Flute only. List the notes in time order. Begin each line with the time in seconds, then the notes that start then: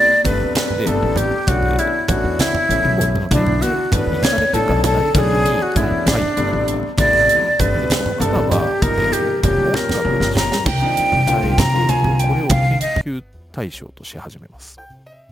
Already playing: D5
0.25 B4
0.56 B4
0.87 A4
1.17 G4
1.48 F#4
1.79 E4
2.08 F#4
2.40 E4
3.31 D4
3.62 F#4
3.93 B4
4.23 C#5
4.54 A4
4.85 A4
5.16 G#4
5.62 F#4
5.77 E4
6.08 D4
6.98 D5
7.60 B4
8.20 A4
8.52 G4
8.82 A#4
9.13 G4
9.44 G4
9.75 A#4
10.36 A#5
10.67 G5
11.58 A#5
11.90 G#5
12.20 G5
12.50 F5
12.81 D#5